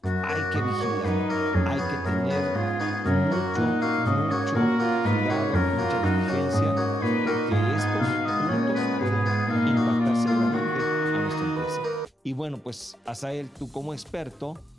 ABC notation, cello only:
X:1
M:3/4
L:1/8
Q:1/4=120
K:F#
V:1 name="Cello" clef=bass
F,,2 G,,2 F,,2 | E,,2 F,,2 G,,2 | F,,2 A,,2 G,,2 | A,,2 G,,2 E,,2 |
[K:Ebm] G,,2 A,,2 B,,2 | A,,2 C,2 B,,2 | A,,2 B,,4 | E,4- E, z |]